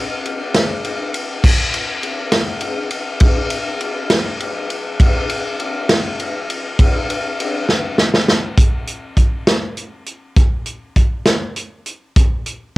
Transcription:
0.26 ride
0.54 snare, ride
0.85 ride
1.14 ride
1.44 kick, crash
1.74 ride
2.03 ride
2.32 snare, ride
2.61 ride
2.91 ride
3.20 kick, ride
3.50 ride
3.80 ride
4.10 snare, ride
4.40 ride
4.70 ride
5.00 kick, ride
5.30 ride
5.60 ride
5.89 snare, ride
6.19 ride
6.50 ride
6.79 kick, ride
7.10 ride
7.40 ride
7.69 snare
7.98 snare
8.14 snare
8.28 snare
8.58 kick, closed hi-hat
8.88 closed hi-hat
9.17 kick, closed hi-hat
9.47 snare, closed hi-hat
9.77 closed hi-hat
10.06 closed hi-hat
10.36 kick, closed hi-hat
10.66 closed hi-hat
10.96 kick, closed hi-hat
11.26 snare, closed hi-hat
11.56 closed hi-hat
11.86 closed hi-hat
12.16 kick, closed hi-hat
12.46 closed hi-hat

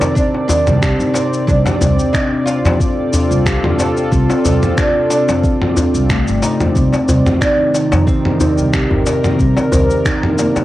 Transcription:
Already playing: C3 D#3 C4 D#4 A#4 C5 D5
0.01 F2, darbuka tek, shaker
0.15 C4 D4, kick, shaker
0.35 darbuka ka
0.48 D#3 D4, darbuka dum, shaker
0.67 C2, mid tom, shaker
0.82 G4, finger snap, kick, shaker
1.00 G1 D#4, shaker
1.14 C4, darbuka tek, shaker
1.33 shaker
1.47 C2 C4 D4, kick, shaker
1.66 mid tom, darbuka ka, darbuka tek, shaker
1.81 C2 C5, darbuka dum, shaker
1.99 shaker
2.13 D4 D#4, finger snap, kick, shaker
2.27 F4
2.32 D4
2.46 F4, darbuka ka, shaker
2.65 F2, mid tom, darbuka tek, shaker
2.72 A4
2.80 C4, kick, shaker
3.13 D4, darbuka dum, shaker
3.31 C2, shaker
3.46 G4, finger snap, kick, shaker
3.63 G1 D4, mid tom, darbuka ka, darbuka dum
3.78 C4, darbuka tek, shaker
3.97 darbuka ka, shaker
4.12 C2 C4, kick, shaker
4.30 darbuka ka, darbuka tek, shaker
4.45 C2 C5, darbuka dum, shaker
4.63 mid tom, shaker
4.77 D4, finger snap, kick, shaker
4.95 D4
5.10 D4, darbuka ka, shaker
5.29 F2, darbuka tek, shaker
5.44 C4, kick, shaker
5.61 mid tom, darbuka ka
5.76 D4, darbuka dum, shaker
5.95 C2, shaker
6.10 A3, finger snap, kick, shaker
6.27 G1 A3, shaker
6.42 D#4, darbuka tek, shaker
6.60 mid tom, darbuka dum, shaker
6.75 C2 C3 C4, kick, shaker
6.93 D#3, darbuka ka, darbuka tek, shaker
7.08 C2 C5, darbuka dum, shaker
7.26 mid tom, shaker
7.41 D4 D#4, finger snap, kick, shaker
7.59 D#4
7.74 darbuka ka, shaker
7.87 A#4
7.92 F2, darbuka tek, shaker
8.07 C4, kick, shaker
8.25 mid tom
8.40 C4 D#4, darbuka dum, shaker
8.58 C2, shaker
8.73 G4, finger snap, kick, shaker
8.90 G1 D#4, darbuka ka, darbuka dum
9.06 darbuka tek, shaker
9.24 mid tom, darbuka ka, shaker
9.39 C2 C4, kick, shaker
9.57 darbuka ka, darbuka tek, shaker
9.72 C2 C5, darbuka dum, shaker
9.90 shaker
10.05 D#4, finger snap, kick, shaker
10.23 D#4, mid tom
10.38 A#3, darbuka ka, shaker
10.56 F2, darbuka tek, shaker

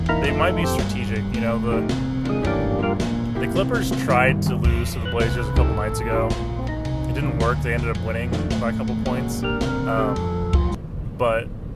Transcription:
Already playing: E2
0.06 A#3 D#4 E4 A#4, ride
0.23 F2, kick, ride
0.28 A3 D#4 F4 A4
0.63 C4 G4 A4 C5
0.79 G2, kick, snare, hi-hat pedal, ride
1.16 ride
1.34 A2, kick, ride
1.71 F3 A3 D#4 G4
1.89 C3, kick, snare, hi-hat pedal, ride
2.24 F3 A#3 D4, ride
2.29 G#3 G#4
2.42 G2 E3 A3 C#4, kick, ride
2.46 G3 A#3 D4 G4
2.78 F3 A#3 D4
2.83 A#3 F4 G4 A#4
2.99 A#2, kick, snare, hi-hat pedal, ride
3.35 A#3 E4 G4
3.54 C3, snare
3.73 snare
3.91 snare
4.08 G2 A#3 E4 G4, hi-hat pedal, mid tom
4.29 mid tom
4.46 mid tom
4.64 F2, kick, crash
5.05 B4
5.20 C2 B4, kick, snare, hi-hat pedal, ride
5.55 F3 A3 D#4 G4, kick, ride
5.61 A4
5.75 A1
6.10 F3 A3 D#4 G4
6.15 F4
6.29 A#1, kick, snare, hi-hat pedal, ride
6.59 C4
6.67 D#4, ride
6.85 C2, kick, ride
7.21 D#3 A#3 D4
7.40 D2, kick, snare, hi-hat pedal, ride
7.77 snare
7.95 F2, kick, ride
8.32 D#3 A3 D4, snare
8.50 A2, kick, snare, hi-hat pedal, ride
8.88 ride
9.05 A#2 G#3 C#4 F#4, kick, ride
9.42 D4 G4 A#4
9.61 C3, kick, snare, hi-hat pedal, ride
9.96 A3 D4 G4 A4
10.16 F2, kick, ride
10.53 F4, kick, ride
10.71 G2

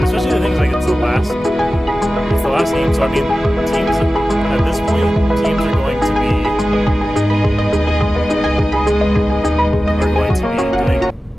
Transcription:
Already playing: B1 F#3 B3 F#4 B4 D#5
0.00 D#4 F#4, kick
0.15 F#4 F#5
0.29 C#2 D#4 F#4, shaker
0.44 B3 B5
0.58 F#3 F#4, kick
0.73 B3 D#5
0.87 D#4 F#4, shaker
1.02 F#4 F#5
1.15 E3 G#3 G#4, kick
1.29 B3 E5
1.44 E4 G#4, shaker
1.56 E1 E4 G#4 G#5
1.73 E4 G#4, kick
1.87 G#4 B5
2.01 G#3 G#4, shaker
2.16 B3 G#4 E5
2.30 E4 G#4, kick
2.44 G#4 G#5
2.58 E4 G#4, shaker
2.72 G#1 B3 B5
2.87 G#3 G#4, kick
3.00 B3 E5
3.15 E4 G#4, shaker
3.29 E1 G#4 G#5
3.43 G#3 G#4, kick
3.57 B3 E5
3.72 E4 G#4, shaker
3.87 G#1 G#4 G#5
4.01 E4 G#4, kick
4.15 G#4 B5
4.30 G#3 G#4, shaker
4.44 B3 E5
4.58 E4 G#4, kick, swell
4.73 G#4 G#5
4.87 E2 G#3 E5, shaker
5.02 G#3 B4
5.16 B1 E4 E5, kick
5.30 B4 E5
5.44 F#1 G#3 E5, shaker
5.58 E4 E6
5.73 G#1 G#3 G#4, kick
5.87 B3 D#5
6.01 D#4 G#4, shaker
6.16 G#4 G#5
6.30 D#4 G#4, kick
6.41 D#5
6.45 G#4 B5
6.59 G#3 G#4, shaker
6.73 B3 D#5
6.87 D#4 G#4, kick
7.01 G#4 G#5
7.16 G#2 D#4 G#4, shaker
7.30 B3 B5
7.44 G#3 G#4, kick
7.58 B3 D#5
7.72 D#2 D#4 G#4, shaker
7.87 G#4 G#5
8.01 G#3 G#4, kick
8.15 B3 D#5
8.30 D#4 G#4, shaker
8.44 C#2 G#4 G#5
8.58 D#4 G#4, kick
8.72 G#4 B5
8.87 G#3 G#4, shaker
9.01 B3 D#5
9.16 D#4 G#4, kick
9.30 G#4 G#5
9.44 D#2 D#4 G#4, shaker
9.58 B3 B5
9.73 G#3 G#4, kick
9.87 B3 D#5
10.01 D#4 G#4, shaker
10.15 G#4 G#5
10.29 F#3 F#4, kick
10.43 A#3 C#5
10.52 F#4
10.58 C#4 F#4, shaker
10.63 C#5
10.72 F#1 F#4 F#5
10.86 C#4 F#4, kick
11.01 F#4 A#5

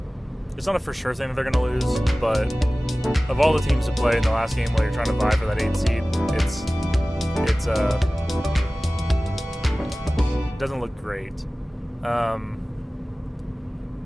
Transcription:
1.53 B1 D4 A4 B4 F#5 A5, kick, closed hi-hat
1.80 A3 B3 D4 F#4 B4, open hi-hat
1.95 A1 D4 A4 C#5, closed hi-hat
2.07 kick, clap, closed hi-hat
2.34 B1, muted clean electric guitar stroke, open hi-hat
2.50 B1, closed hi-hat
2.61 D4 A4 B4, kick, closed hi-hat
2.89 open hi-hat
3.04 A3 B3 D4 F#4 A4, closed hi-hat
3.16 muted clean electric guitar stroke, kick, clap, closed hi-hat
3.31 A1
3.43 F#1 A3 B3 D4 F#4 B4, muted clean electric guitar stroke, open hi-hat
3.58 muted clean electric guitar stroke, closed hi-hat
3.69 B1 D4 A4 C#5, kick, closed hi-hat
3.97 A3 B3 D4 F#4 B4, open hi-hat
4.12 A1 D4 A4 B4, closed hi-hat
4.24 kick, clap, closed hi-hat
4.51 B1, muted clean electric guitar stroke, open hi-hat
4.66 B1, closed hi-hat
4.78 D4 A4 B4, kick, closed hi-hat
5.05 A3 B3 D4 F#4 B4, open hi-hat
5.20 A3 B3 D4 F#4 B4, closed hi-hat
5.32 muted clean electric guitar stroke, kick, clap, closed hi-hat
5.47 A1
5.59 F#1 G3 B3 D4 E4 C#5, muted clean electric guitar stroke, open hi-hat
5.74 muted clean electric guitar stroke, closed hi-hat
5.86 E2 E4 G4 B4 D5 E5 G5 D6, kick, closed hi-hat
6.13 G3 B3 D4 E4 B4, open hi-hat
6.28 D2 E4 G4 D5, closed hi-hat
6.40 kick, clap, closed hi-hat
6.67 E2, muted clean electric guitar stroke, open hi-hat
6.83 E2, closed hi-hat
6.94 E4 G4 D5, kick, closed hi-hat
7.21 open hi-hat
7.35 G3 B3 D4 E4 A4, closed hi-hat
7.48 muted clean electric guitar stroke, kick, clap, closed hi-hat
7.64 D2
7.74 B1 G3 B3 D4 E4 B4, muted clean electric guitar stroke, open hi-hat
7.90 muted clean electric guitar stroke, closed hi-hat
8.02 E2 E4 G4 D5 C#6, kick, closed hi-hat
8.18 closed hi-hat
8.28 G3 B3 D4 E4 B4, open hi-hat
8.44 D2 E4 G4 D5, closed hi-hat
8.56 kick, clap, closed hi-hat
8.83 E2, muted clean electric guitar stroke, open hi-hat
8.99 E2, closed hi-hat
9.10 E4 G4 E5, kick, closed hi-hat
9.25 G2, closed hi-hat
9.38 open hi-hat
9.53 closed hi-hat
9.64 G3 B3 D4 E4 A4, muted clean electric guitar stroke, kick, clap, closed hi-hat
9.79 G3 B3 D4 E4 C#5
9.91 muted clean electric guitar stroke, muted picked electric bass stroke, open hi-hat
10.07 D2, muted clean electric guitar stroke, closed hi-hat
10.17 B1 A3 B3 D4 F#4 A4 B4 F#5 A5 D6, kick, splash

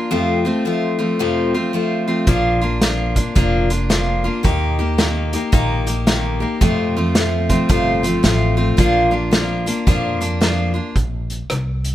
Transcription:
Already playing: A#3 D4 F4
0.11 F2 C3 F3 A3 C4 F4
0.45 F3 A3 C4 F4
0.65 F3 A3 C4 F4
0.99 F3 A3 C4 F4
1.19 F2 C3 F3 A3 C4 F4
1.54 F3 A3 C4 F4
1.73 F3 A3 C4 F4
2.08 F3 A3 C4 F4
2.27 A#1 A#2 F3 A#3 D4 F4, kick, closed hi-hat
2.61 A#3 D4 F4
2.82 F3 A#3 D4 F4, snare, closed hi-hat
3.16 A#3 D4 F4, kick, closed hi-hat
3.35 F1 A#2 F3 A#3 D4 F4, kick, closed hi-hat
3.70 A#3 D4 F4, closed hi-hat
3.90 F3 A#3 D4 F4, snare, closed hi-hat
4.24 A#3 D4 F4
4.43 D#2 D#3 A#3 D#4 G4, kick, closed hi-hat
4.79 A#3 D#4 G4
4.98 D#3 A#3 D#4 G4, snare, closed hi-hat
5.33 A#3 D#4 G4, closed hi-hat
5.52 A#1 D#3 A#3 D#4 G4, kick, closed hi-hat
5.86 A#3 D#4 G4, closed hi-hat
6.07 D#3 A#3 D#4 G4, snare, closed hi-hat
6.40 A#3 D#4 G4
6.61 F2 C3 F3 A3 C4 F4, kick, closed hi-hat
6.97 F3 A3 C4 F4
7.15 F3 A3 C4 F4, snare, closed hi-hat
7.49 F3 A3 C4 F4, kick, closed hi-hat
7.69 G1 F2 C3 F3 A3 C4 F4, kick, closed hi-hat
8.03 F3 A3 C4 F4, closed hi-hat
8.23 A1 F3 A3 C4 F4, snare, closed hi-hat
8.57 F3 A3 C4 F4
8.77 A#1 A#2 F3 A#3 D4 F4, kick, closed hi-hat
9.11 A#3 D4 F4
9.31 F3 A#3 D4 F4, snare, closed hi-hat
9.66 A#3 D4 F4, closed hi-hat
9.87 F2 A#2 F3 A#3 D4 F4, kick, closed hi-hat
10.21 A#3 D4 F4, closed hi-hat
10.41 F3 A#3 D4 F4, snare, closed hi-hat
10.74 A#3 D4 F4
10.96 A#1, kick, closed hi-hat
11.30 closed hi-hat
11.50 C2, cross-stick, closed hi-hat
11.85 closed hi-hat

